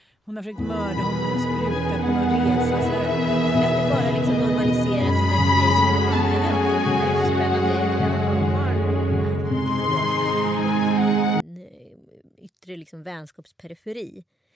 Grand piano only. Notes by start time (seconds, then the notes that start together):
0.58 E2
0.96 B2
1.33 B3
1.70 C#4
2.07 B3
2.45 B2
2.80 E2
3.17 B3
3.54 B2
3.90 C#3
4.27 B3
4.63 B2
5.02 F#2
5.38 C#3
5.76 A3
6.13 B3
6.50 A3
6.86 C#3
7.24 F#2
7.61 A3
7.99 C#3
8.37 D#3
8.74 A3
9.11 C#3
9.50 C3
9.86 D#3
10.23 G#3
10.59 G#3
10.96 G#3
11.34 D#3